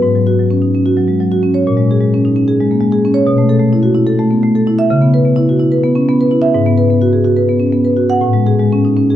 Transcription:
0.02 1.61 G#2 medium
0.16 0.34 F#3 medium
0.27 0.46 F#4 medium
0.39 0.58 F#3 medium
0.50 0.69 C#4 medium
0.62 0.74 D#4 medium
0.75 0.93 C#4 medium
0.86 1.04 F#4 medium
0.97 1.15 F#3 medium
1.08 1.19 G#3 medium
1.20 1.38 F#3 medium
1.32 1.50 F#4 medium
1.43 1.61 C#4 medium
1.54 1.66 C#5 medium
1.67 3.23 A#2 medium
1.77 1.95 G#3 medium
1.91 2.08 G#4 medium
2.00 2.19 G#3 medium
2.14 2.31 C#4 medium
2.25 2.36 D#4 medium
2.36 2.54 C#4 medium
2.48 2.65 G#4 medium
2.60 2.78 G#3 medium
2.71 2.82 A#3 medium
2.81 2.99 G#3 medium
2.92 3.11 G#4 medium
3.05 3.23 C#4 medium
3.14 3.26 C#5 medium
3.27 4.85 B2 medium
3.38 3.56 A3 medium
3.49 3.68 A4 medium
3.60 3.78 A3 medium
3.73 3.91 E4 medium
3.83 3.95 F#4 medium
3.95 4.13 E4 medium
4.07 4.25 A4 medium
4.19 4.37 A3 medium
4.31 4.42 B3 medium
4.43 4.61 A3 medium
4.55 4.73 A4 medium
4.67 4.85 E4 medium
4.79 4.90 E5 medium
4.90 6.50 C#3 medium
5.02 5.20 B3 medium
5.14 5.32 B4 medium
5.25 5.44 B3 medium
5.36 5.55 E4 medium
5.49 5.60 F#4 medium
5.60 5.79 E4 medium
5.72 5.91 B4 medium
5.84 6.02 B3 medium
5.95 6.07 C#4 medium
6.09 6.26 B3 medium
6.21 6.38 B4 medium
6.31 6.49 E4 medium
6.42 6.53 E5 loud
6.54 8.19 G#2 medium
6.66 6.84 B3 medium
6.78 6.96 B4 medium
6.90 7.08 B3 medium
7.01 7.20 F#4 medium
7.13 7.24 G#4 medium
7.25 7.44 F#4 medium
7.36 7.56 B4 medium
7.49 7.68 B3 medium
7.59 7.72 C#4 medium
7.72 7.92 B3 medium
7.85 8.05 B4 medium
7.97 8.17 F#4 medium
8.10 8.23 F#5 medium
8.21 9.15 A2 medium
8.33 8.55 G#3 medium
8.47 8.68 G#4 medium
8.59 8.80 G#3 medium
8.72 8.93 C#4 medium
8.85 8.98 D#4 medium
8.97 9.15 C#4 medium
9.10 9.15 G#4 medium

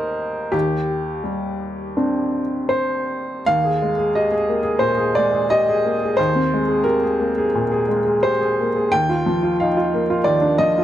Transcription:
0.00 0.49 D#2 medium
0.00 0.56 G3 soft
0.00 0.49 A#3 medium
0.00 0.49 D#4 medium
0.00 0.53 A#4 medium
0.00 0.56 C5 medium
0.00 0.56 D#5 loud
0.52 3.41 D#2 medium
0.52 2.70 G4 medium
1.24 2.40 G3 soft
1.97 3.42 C4 soft
1.97 3.42 D4 soft
2.69 3.45 C5 medium
3.46 4.80 D#2 medium
3.46 4.15 F5 loud
3.64 3.92 G#4 medium
3.82 4.09 G#3 medium
3.98 4.25 G#4 medium
4.15 4.32 G4 soft
4.15 4.83 D#5 medium
4.32 4.59 G#4 medium
4.48 4.76 A#3 medium
4.63 4.92 G#4 medium
4.79 5.08 A#2 soft
4.79 5.15 C5 medium
4.98 5.26 G#4 medium
5.15 5.44 G#3 soft
5.15 5.50 D5 medium
5.33 5.60 G#4 soft
5.50 5.68 G4 soft
5.50 6.18 D#5 medium
5.69 5.95 G#4 medium
5.85 6.12 A#3 soft
6.04 6.29 G#4 soft
6.17 7.49 D#2 medium
6.17 6.84 C5 medium
6.35 6.62 C4 soft
6.54 6.79 G#3 medium
6.68 6.95 G#4 medium
6.84 7.02 G4 soft
6.84 7.86 A#4 medium
7.03 7.29 G#4 medium
7.20 7.46 A#3 medium
7.38 7.64 G#4 medium
7.55 7.81 A#2 soft
7.71 7.98 G#4 medium
7.89 8.15 G#3 medium
8.05 8.32 G#4 soft
8.23 8.39 G4 soft
8.23 8.92 C5 medium
8.40 8.67 G#4 medium
8.60 8.86 A#3 medium
8.76 8.92 G#4 medium
8.92 10.21 D#2 medium
8.92 9.58 G5 loud
9.09 9.35 F4 medium
9.26 9.52 F3 medium
9.43 9.68 F4 medium
9.60 9.76 D#4 soft
9.60 10.24 F5 medium
9.77 10.02 F4 medium
9.94 10.18 A#3 medium
10.10 10.35 F4 medium
10.24 10.84 D#2 medium
10.24 10.57 D5 medium
10.42 10.67 D4 medium
10.58 10.84 F3 medium
10.58 10.84 D#5 medium
10.78 10.84 F4 medium

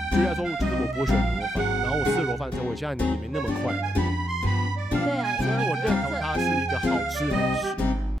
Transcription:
0.00 0.10 D#2 medium
0.00 0.39 G5 medium
0.11 0.40 D2 medium
0.11 0.23 C3 loud
0.11 0.24 G3 medium
0.11 0.24 C4 medium
0.11 0.24 D#4 medium
0.11 0.24 G4 medium
0.43 0.60 F5 medium
0.43 muted upright bass stroke soft
0.59 1.06 C2 medium
0.59 0.82 C3 medium
0.59 0.82 G3 medium
0.59 0.82 C4 medium
0.59 0.82 D#4 medium
0.59 0.82 G4 medium
0.59 0.91 D#5 medium
0.93 1.08 E5 medium
1.07 1.36 A#1 medium
1.07 1.19 C3 medium
1.07 1.20 G3 loud
1.07 1.20 C4 medium
1.07 1.20 D#4 medium
1.07 1.20 G4 medium
1.07 1.39 F5 medium
1.38 1.56 G5 loud
1.38 muted upright bass stroke soft
1.55 2.02 G#1 medium
1.55 1.78 D#3 medium
1.55 1.78 F#3 medium
1.55 1.78 C4 medium
1.55 1.78 D#4 medium
1.55 1.78 G#4 medium
1.55 2.32 F#5 loud
2.03 2.50 C2 medium
2.03 2.16 D#3 loud
2.03 2.16 F#3 medium
2.03 2.16 C4 medium
2.03 2.16 D#4 medium
2.03 2.16 G#4 loud
2.52 2.98 D2 medium
2.52 2.73 D#3 medium
2.52 2.74 F#3 medium
2.52 2.74 C4 medium
2.52 2.74 D#4 medium
2.52 2.74 G#4 medium
2.99 3.46 D#2 medium
2.99 3.11 D#3 loud
2.99 3.11 F#3 loud
2.99 3.11 C4 loud
2.99 3.12 D#4 medium
2.99 3.11 G#4 loud
3.33 3.49 C#5 medium
3.46 3.94 G2 medium
3.46 3.69 D3 medium
3.46 3.69 F3 medium
3.46 3.69 B3 medium
3.46 3.69 D4 medium
3.46 3.70 G4 medium
3.51 3.65 D5 medium
3.67 3.81 F5 medium
3.83 3.97 G#5 medium
3.95 4.42 F2 medium
3.95 4.07 D3 medium
3.95 4.07 F3 medium
3.95 4.07 B3 loud
3.95 4.07 D4 medium
3.95 4.07 G4 loud
3.95 4.26 B5 medium
4.28 4.44 C6 loud
4.42 4.90 G2 medium
4.42 4.65 D3 medium
4.42 4.65 F3 medium
4.42 4.65 B3 medium
4.42 4.65 D4 medium
4.42 4.65 G4 medium
4.42 4.75 B5 loud
4.77 4.92 D5 medium
4.91 5.38 B2 medium
4.91 5.03 D3 medium
4.91 5.03 F3 loud
4.91 5.03 B3 medium
4.91 5.03 D4 medium
4.91 5.03 G4 loud
4.91 5.22 F5 medium
5.23 5.39 G#5 loud
5.39 5.86 C3 medium
5.39 5.61 C3 medium
5.39 5.61 G3 medium
5.39 5.61 C4 medium
5.39 5.61 D#4 medium
5.39 5.62 G4 medium
5.39 5.56 G5 medium
5.58 5.72 G#5 loud
5.73 5.88 G5 medium
5.87 6.34 D#2 medium
5.87 5.98 C3 medium
5.87 5.99 G3 medium
5.87 5.99 C4 medium
5.87 5.99 D#4 loud
5.87 5.99 G4 loud
5.87 6.18 F5 medium
6.20 6.36 G5 medium
6.34 6.81 F2 medium
6.34 6.56 F3 medium
6.34 6.57 C4 medium
6.34 6.57 F4 medium
6.34 6.57 G#4 medium
6.34 6.66 G#5 loud
6.68 6.84 G5 medium
6.83 7.29 D2 loud
6.83 6.94 F3 loud
6.83 6.95 C4 medium
6.83 6.95 F4 loud
6.83 6.95 G#4 medium
6.83 7.14 F5 medium
7.15 7.31 D5 loud
7.30 7.60 C2 medium
7.30 7.52 C3 medium
7.30 7.52 G3 medium
7.30 7.53 C4 medium
7.30 7.53 D#4 medium
7.30 7.53 G4 medium
7.30 7.61 D#5 loud
7.62 7.72 G4 medium
7.62 muted upright bass stroke soft
7.78 8.18 G#1 medium
7.78 7.90 C3 loud
7.78 7.90 G3 medium
7.78 7.90 C4 medium
7.78 7.90 D#4 loud
7.78 7.91 G4 loud

